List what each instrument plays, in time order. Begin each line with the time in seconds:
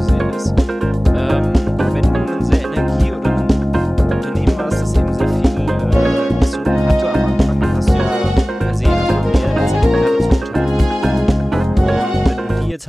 Already playing: grand piano G#3 C4 D#4 F4 G#4
0.08 picked electric bass F#1, grand piano G#3 A#3 C4 F4, muted clean electric guitar stroke, kick, closed hi-hat
0.20 clean electric guitar F4 A#4 C#5, closed hi-hat
0.32 clean electric guitar F4 A#4 C5, closed hi-hat
0.46 picked electric bass F#1, closed hi-hat
0.57 grand piano G#3 F4, muted clean electric guitar stroke, kick, snare
0.69 clean electric guitar F4 A#4 C5, closed hi-hat
0.81 picked electric bass G#1, grand piano C#4 A#4, clean electric guitar F4 A#4 C5, closed hi-hat
0.93 muted clean electric guitar stroke, closed hi-hat
1.05 picked electric bass F1, grand piano G#3 C4 D#4 F4, muted clean electric guitar stroke, kick, closed hi-hat
1.17 muted clean electric guitar stroke, closed hi-hat
1.29 picked electric bass G#1, grand piano G#3 C4 D#4 F4, clean electric guitar D#4 G#4 C5, closed hi-hat
1.42 muted clean electric guitar stroke, closed hi-hat
1.55 kick, snare
1.67 picked electric bass G#1, muted clean electric guitar stroke, closed hi-hat
1.79 picked electric bass F#1, grand piano G#3 C4 D#4 F4, clean electric guitar D#4 G#4 C5, open hi-hat
1.91 picked electric bass G#1, muted clean electric guitar stroke, closed hi-hat
2.03 picked electric bass A#1, grand piano G#3 C4 C#4 D#4, muted clean electric guitar stroke, kick, closed hi-hat
2.10 grand piano F4
2.15 clean electric guitar C#4 G#4 C#5
2.27 clean electric guitar C#4 G#4 C5, closed hi-hat
2.40 picked electric bass A#1, closed hi-hat
2.52 muted clean electric guitar stroke, kick, snare
2.64 clean electric guitar C#4 G#4 C5, closed hi-hat
2.76 picked electric bass C#2, grand piano G#3 C4 D#4 F4, clean electric guitar D#4 F4 C5, closed hi-hat
2.88 muted clean electric guitar stroke, closed hi-hat
3.00 muted clean electric guitar stroke, kick, closed hi-hat
3.13 muted clean electric guitar stroke
3.25 picked electric bass C2, grand piano G#3 C4 D#4 F4, clean electric guitar D#4 F4 C5, closed hi-hat
3.38 muted clean electric guitar stroke, closed hi-hat
3.49 picked electric bass C#2, kick, snare
3.62 muted clean electric guitar stroke
3.73 picked electric bass F1, grand piano G#3 C4 D#4 F4, clean electric guitar D#4 F4 C5, open hi-hat
3.85 muted clean electric guitar stroke, closed hi-hat
3.98 picked electric bass F#1, grand piano G#3 A3 C4 F4, muted clean electric guitar stroke, kick, closed hi-hat
4.05 grand piano A#3
4.09 clean electric guitar F4 A#4 C#5, closed hi-hat
4.22 clean electric guitar F4 A#4 C5, closed hi-hat
4.34 picked electric bass F#1, muted clean electric guitar stroke, snare, closed hi-hat
4.47 grand piano F#3 D#4, muted clean electric guitar stroke, kick, snare
4.59 clean electric guitar F4 A#4 C5, closed hi-hat
4.70 picked electric bass G#1, grand piano G#3 F4, clean electric guitar F4 A#4 C5, open hi-hat
4.83 muted clean electric guitar stroke, closed hi-hat
4.94 picked electric bass F1, grand piano G#3 C4 D#4 F4, muted clean electric guitar stroke, kick, closed hi-hat
5.08 muted clean electric guitar stroke, closed hi-hat
5.19 picked electric bass G#1, grand piano G#3 C4 D#4 F4, clean electric guitar D#4 G#4 C5, closed hi-hat
5.32 muted clean electric guitar stroke, closed hi-hat
5.44 grand piano G#4 F5, kick, snare
5.57 picked electric bass G#1, muted clean electric guitar stroke, closed hi-hat
5.68 picked electric bass F#1, clean electric guitar D#4 G#4 C5, grand piano D#4 C5, closed hi-hat
5.79 picked electric bass G#1, muted clean electric guitar stroke, closed hi-hat
5.92 picked electric bass A#1, grand piano G#3 A#3 C#4 F4, violin section C#4 C#5, muted clean electric guitar stroke, kick, closed hi-hat
6.05 clean electric guitar C#4 G#4 C#5
6.17 clean electric guitar C#4 G#4 C5, closed hi-hat
6.30 picked electric bass A#1, muted clean electric guitar stroke, closed hi-hat
6.42 muted clean electric guitar stroke, kick, snare
6.53 clean electric guitar C#4 G#4 C5
6.65 picked electric bass C#2, grand piano G#3 C4 D#4 F4, clean electric guitar D#4 F4 C5, violin section D#4 D#5, closed hi-hat
6.78 muted clean electric guitar stroke, closed hi-hat
6.90 muted clean electric guitar stroke, kick, closed hi-hat
7.02 muted clean electric guitar stroke
7.14 picked electric bass C2, grand piano G#3 C4 D#4 F4, clean electric guitar D#4 F4 C5, closed hi-hat
7.26 muted clean electric guitar stroke, closed hi-hat
7.39 picked electric bass C#2, kick, snare
7.51 muted clean electric guitar stroke, closed hi-hat
7.62 picked electric bass F1, grand piano G#3 C4 D#4 F4, clean electric guitar D#4 F4 C5, open hi-hat
7.75 muted clean electric guitar stroke, closed hi-hat
7.87 picked electric bass F#1, grand piano G#3 A#3 C4 F#4, violin section F#4 F#5, muted clean electric guitar stroke, kick, closed hi-hat
8.00 clean electric guitar F4 A#4 C#5
8.12 clean electric guitar F4 A#4 C5, closed hi-hat
8.24 picked electric bass F#1, muted clean electric guitar stroke, snare, closed hi-hat
8.36 muted clean electric guitar stroke, kick, snare
8.49 clean electric guitar F4 A#4 C5
8.60 picked electric bass G#1, clean electric guitar F4 A#4 C5, closed hi-hat
8.72 muted clean electric guitar stroke, closed hi-hat
8.84 picked electric bass F1, grand piano G#3 C4 D#4 F4, violin section F4 F5, muted clean electric guitar stroke, kick, closed hi-hat
8.97 muted clean electric guitar stroke, closed hi-hat
9.09 picked electric bass G#1, grand piano G3 C4 D#4 F4, clean electric guitar D#4 G#4 C5, closed hi-hat
9.15 grand piano G#3
9.20 muted clean electric guitar stroke, closed hi-hat
9.25 violin section A#3 A#4
9.34 violin section C4 C5, kick, snare
9.42 picked electric bass G#1, violin section C#4 C#5, muted clean electric guitar stroke
9.47 violin section D#4 D#5, closed hi-hat
9.56 picked electric bass F#1, grand piano G#3 C4 D#4 G#4, clean electric guitar D#4 G#4 C5, violin section F4 F5, open hi-hat
9.66 picked electric bass G#1, violin section F#4 F#5, muted clean electric guitar stroke, closed hi-hat
9.74 violin section G#4 G#5
9.81 picked electric bass A#1, grand piano G#3 C4 C#4 F4, violin section A#4 A#5, muted clean electric guitar stroke, kick, closed hi-hat
9.94 clean electric guitar C#4 G#4 C#5
10.05 clean electric guitar C#4 G#4 C5, closed hi-hat
10.18 picked electric bass A#1, muted clean electric guitar stroke, snare, closed hi-hat
10.30 muted clean electric guitar stroke, kick, snare
10.42 clean electric guitar C#4 G#4 C5
10.54 picked electric bass C#2, grand piano G#3 C4 D#4 F4, clean electric guitar D#4 F4 C5, violin section G#4 G#5, closed hi-hat
10.66 muted clean electric guitar stroke, closed hi-hat
10.79 muted clean electric guitar stroke, kick, closed hi-hat
10.90 muted clean electric guitar stroke
11.03 picked electric bass C2, grand piano G#3 C4 D#4 F4, clean electric guitar D#4 F4 C5, closed hi-hat
11.15 muted clean electric guitar stroke, closed hi-hat
11.28 picked electric bass C#2, kick, snare
11.40 muted clean electric guitar stroke
11.52 picked electric bass F1, grand piano G#3 C4 D#4 G#4, clean electric guitar D#4 F4 C5, open hi-hat
11.64 muted clean electric guitar stroke, closed hi-hat
11.77 picked electric bass F#1, grand piano G#3 A3 C4 F#4, violin section F#4 F#5, muted clean electric guitar stroke, kick, closed hi-hat
11.83 grand piano A#3
11.88 clean electric guitar F4 A#4 C#5, closed hi-hat
12.01 clean electric guitar F4 A#4 C5, closed hi-hat
12.14 picked electric bass F#1, snare, closed hi-hat
12.26 muted clean electric guitar stroke, kick, snare
12.38 clean electric guitar F4 A#4 C5
12.49 picked electric bass G#1, clean electric guitar F4 A#4 C5, open hi-hat
12.62 muted clean electric guitar stroke, closed hi-hat